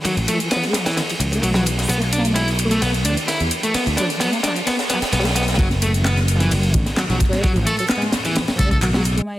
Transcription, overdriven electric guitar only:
\new Staff \with { instrumentName = "Overdriven electric guitar" } { \time 4/4 \key b \dorian \tempo 4 = 130 fis16 r16 a16 r16 b16 r8 e16 r4 fis16 fis16 r8 | b16 r16 d'16 r16 e'16 r8 a16 b16 r16 d'16 r16 e'16 r8 a16 | b16 r16 d'16 r16 b16 r16 d'16 r16 b16 r16 b16 r16 b16 r16 b16 r16 | fis16 r16 a16 r16 b16 r8 e16 r4 fis16 fis16 r8 |
fis16 r16 a16 r16 b16 r8 e16 r4 fis16 fis16 r8 | }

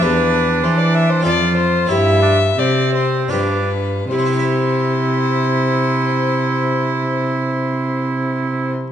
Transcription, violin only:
\new Staff \with { instrumentName = "Violin" } { \time 3/4 \key c \major \tempo 4 = 75 b'4 c''16 d''16 e''16 c''16 d''8 c''8 | e''4 d''8 c''8 b'4 | c''2.~ | c''2. | }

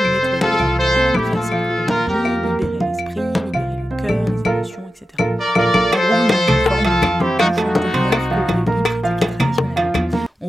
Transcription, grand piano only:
\new Staff \with { instrumentName = "Grand piano" } { \time 4/4 \key f \major \tempo 4 = 164 r8 <c' c''>4 <f' f''>4 <c' c''>8 <a a'>4 | <f f'>4 <bes bes'>4 <f' f''>8 <bes bes'>4 <f' f''>8~ | <f' f''>8 <c' c''>4 <f' f''>4 <c' c''>8 <a a'>4 | <f' a' bes'>8 r4. <f' a' bes'>8 r8 <f' a' bes'>8 <f' a' bes'>8 |
r8 <f f' f''>4 <a a' a''>4 <f f' f''>4 <c' c'' c'''>8 | <f f' f''>8 <a a' a''>4 <c' c'' c'''>4 <f ges' f''>4 <bes bes' bes''>8~ | <bes bes' bes''>8 <f f' f''>4 <bes bes' bes''>4 <f f' f''>4 <bes bes' bes''>8 | }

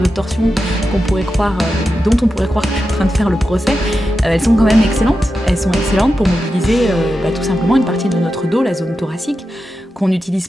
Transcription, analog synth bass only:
\new Staff \with { instrumentName = "Analog synth bass" } { \clef bass \time 4/4 \key f \major \tempo 4 = 116 d,16 d,16 d,16 d,,16 a,,16 a,,16 a,,16 a,,16 a,,16 a,,16 a,,16 a,,16 d,16 d,16 d,16 d,16 | des,16 des,16 des,16 des,16 des,16 des,16 des,16 aes,,16 des,16 des,16 des,16 des,16 aes,,16 aes,,16 aes,,16 aes,,16 | c,16 c,16 c,16 g,,16 g,,16 g,,16 g,,16 g,,16 c,16 c,16 c,16 c,16 g,,16 g,,16 g,,16 g,,16 | f,,16 r8 f,,2~ f,,16 r4 |
r1 | }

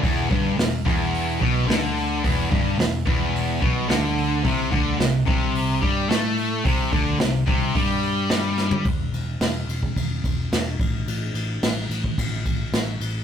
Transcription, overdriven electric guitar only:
\new Staff \with { instrumentName = "Overdriven electric guitar" } { \clef bass \time 4/4 \key e \minor \tempo 4 = 109 e,8 g,8 e,8 e,4 b,8 d4 | e,8 g,8 e,8 e,4 b,8 d4 | c8 d8 c8 c4 g8 a4 | c8 d8 c8 c8 g2 |
r1 | r1 | }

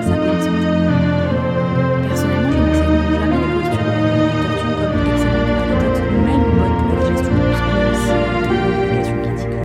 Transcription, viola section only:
\new Staff \with { instrumentName = "Viola section" } { \time 6/8 \key f \mixolydian \tempo 4. = 50 ees'4 d'8 c'4 d'8 | ees'4 f'8 ees'4. | d'4 c'8 bes4 c'8 | d'4 f'8 g'8 r4 | }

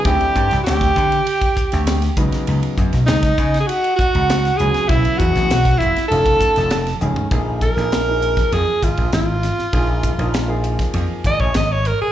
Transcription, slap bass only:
\new Staff \with { instrumentName = "Slap bass" } { \clef bass \time 4/4 \key cis \minor \tempo 4 = 99 d,16 r16 g,16 c,16 d,8 d8 r8. d,8. cis,16 r16 | cis,16 r16 fis,16 b,,16 cis,8 cis8 r8. cis,8. cis,16 r16 | b,,16 r16 e,16 a,,16 b,,8 fis,,16 r16 f,,8 r16 f,,8. f,,16 r16 | \key c \phrygian bes,,8. bes,,4~ bes,,16 f,16 r16 aes,,16 bes,,16 aes,,8. r16 |
bes,,8. bes,,4~ bes,,16 f,16 r16 aes,,16 bes,,16 aes,,8. r16 | }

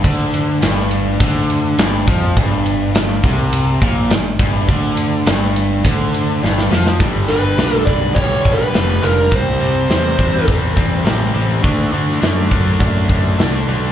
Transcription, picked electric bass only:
\new Staff \with { instrumentName = "Picked electric bass" } { \clef bass \time 4/4 \key g \mixolydian \tempo 4 = 103 d,4 g,,4 d,4 g,,8 f,8 | g,,4. c,4 bes,,8 g,,8 g,,8 | d,4 g,,4 d,4 g,,8 f,8 | g,,8 g,,8 b,,8 b,,8 b,,8 b,,8 f,,8 f,,8 |
c,8 c,8 e,8 e,8 e,8 e,8 a,,8 a,,8 | d,8 d,8 fis,8 fis,8 fis,8 fis,8 c,8 b,,8 | }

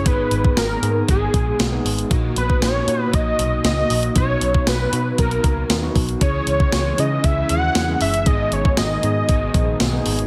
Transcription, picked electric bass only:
\new Staff \with { instrumentName = "Picked electric bass" } { \clef bass \time 4/4 \key gis \minor \tempo 4 = 117 gis,,8 gis,,8 gis,,8 gis,8 gis,,8 ais,,8 b,,8 gis,,8 | ais,,8 ais,,8 ais,,8 ais,8 ais,,8 b,,8 cis,8 ais,,8 | b,,8 b,,8 b,,8 b,8 b,,8 cis,8 dis,8 b,,8 | cis,8 cis,8 cis,8 cis8 cis,8 dis,8 e,8 fis,,8 |
gis,,8 gis,,8 gis,,8 gis,8 gis,,8 ais,,8 b,,8 gis,,8 | }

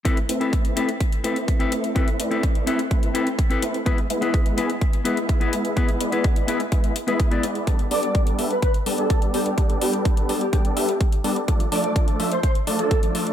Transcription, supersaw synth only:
\new Staff \with { instrumentName = "Supersaw synth" } { \time 4/4 \key a \minor \tempo 4 = 126 <a c' e' b' e''>16 r16 <a c' e' b' e''>4 <a c' e' b' g''>16 r8. <a c' e' b' e''>16 <a c' e' b' e''>8. <a c' e' b' e''>8 | <a c' e' b' e''>8 <a c' e' b' d''>4 <a c' e' b' e''>16 r16 <a c' e' b' e''>8 <a c' e' b' g''>16 r8. <a c' e' b' e''>16 r16 | <gis b e' b' e''>16 r16 <gis b e' b' e''>4 <gis b e' b' gis''>16 r8. <gis b e' b' e''>16 <gis b e' b' e''>8. <gis b e' b' e''>8 | <gis b e' b' e''>8 <gis b e' b' d''>4 <gis b e' b' e''>16 r16 <gis b e' b' e''>8 r16 <gis b e' b' e''>8 <gis b e' b' e''>16 <gis b e' b' d''>8 |
<g b d' a' d''>16 r16 <g b d' a' d''>4 <g b d' a' e''>16 r8. <g b d' a' d''>16 <g b d' a' d''>8. <g b d' a' d''>8 | <g b d' a' d''>8 <g b d' a' b'>4 <g b d' a' d''>16 r16 <g b d' a' d''>8 <g b d' a' e''>16 r8. <g b d' a' d''>16 r16 | <f a d' a' d''>16 r16 <f a d' a' d''>4 <f a d' a' e''>16 r8. <f a d' a' d''>16 <f a d' a' d''>8. <f a d' a' d''>8 | }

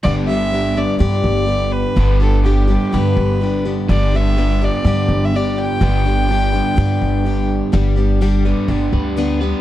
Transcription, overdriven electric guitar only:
\new Staff \with { instrumentName = "Overdriven electric guitar" } { \time 4/4 \key g \major \tempo 4 = 125 <g, d g b d' g'>1 | <g, d g b d' g'>1 | <g, d g b d' g'>1 | <g, d g b d' g'>1 |
g4 g8 b8 d'8 b'8 b8 b'8 | }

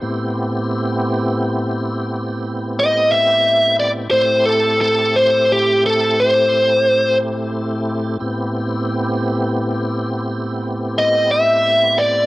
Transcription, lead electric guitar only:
\new Staff \with { instrumentName = "Lead electric guitar" } { \time 12/8 \key a \minor \tempo 4. = 59 r1 dis''8 e''4 d''8 | c''8 a'8 a'8 c''8 g'8 a'8 c''4. r4. | r1 dis''8 e''4 d''8 | }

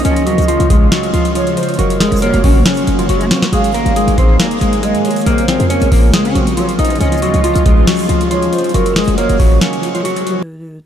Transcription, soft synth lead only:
\new Staff \with { instrumentName = "Soft synth lead" } { \time 4/4 \key des \major \tempo 4 = 138 ees''2 r4 des''8 c''8 | bes'4 des''4 r2 | f''2 r4 ees''8 des''8 | c''4 bes'4 r2 |
ees''2 r4 des''8 c''8 | bes'4 des''4 r2 | }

